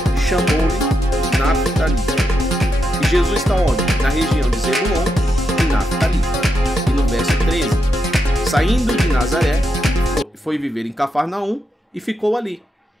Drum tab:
CC |----------------|----------------|----------------|x---------------|
HH |xxoxxxoxxxoxxxox|xxoxxxoxxooxxxox|xxoxxxoxxxooxxox|xxoxxxoxxooxxxox|
TB |xx-xxx-xxx-xxx-x|xx-xxx-xxx-xxx-x|xx-xxx-xxx-xxx-x|xx-xxx-xxx-xxx-x|
CP |----x-------x---|----x---x---x---|----x-------x---|----x---x---x---|
SD |---r-r---------r|---r-r---------r|---r-r----r----r|---r-r---------r|
BD |o---o---o---o---|o---o---o---o---|o-o-o---o-------|o---o---o---o---|

CC |----------------|----------------|
HH |xxoxxxoxxxoxxxox|xxoxxxoxxooxxxox|
TB |xx-xxx-xxx-xxx-x|xx-xxx-xxx-xxx-x|
CP |----x-------x---|----x---x---x---|
SD |---r-r---------r|---r-r---------r|
BD |o---o---o---o---|o---o---o---o---|